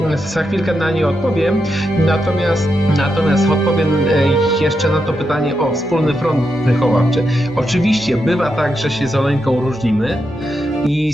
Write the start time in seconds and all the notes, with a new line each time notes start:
Already playing: E4 B4 C#5
0.08 G1 G2 C5 D5 G5 C7
0.12 G4 C5
0.40 G3
0.71 G3 F4 C#7
1.02 G2
1.34 G3 G4
1.65 G2
1.96 G2
2.28 G2 A4
2.59 G2
2.91 G3
3.21 G3 G4
3.52 G2
3.84 G3 A#4
4.16 G2
4.46 G2
4.78 G2 C5
5.07 B1 B2 F#4 G#4 B4 D5 F#5 B6 C7
5.40 B3
5.71 B3
6.03 B2 F#4
6.34 B3 D4
6.65 B2
6.97 B2
7.28 B2
7.58 A1 A2 E4 G4 A4 C#5 G5 A5
7.90 A3
8.10 C#7
8.21 A3
8.52 A2
8.84 A3
9.15 A2
9.48 A2
9.78 A2
10.09 D2 D3 F3 A3 D4 A4 D5 F5 D6 E6 F6, taiko
10.41 D3 A3 D5 F5
10.72 D2 A3 D4 D5 F5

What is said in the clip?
za chwilkę na nie odpowiem, natomiast, natomiast odpowiem e, jeszcze na to pytanie o wspólny front wychowawczy. Oczywiście bywa tak, że się z Oleńką różnimy i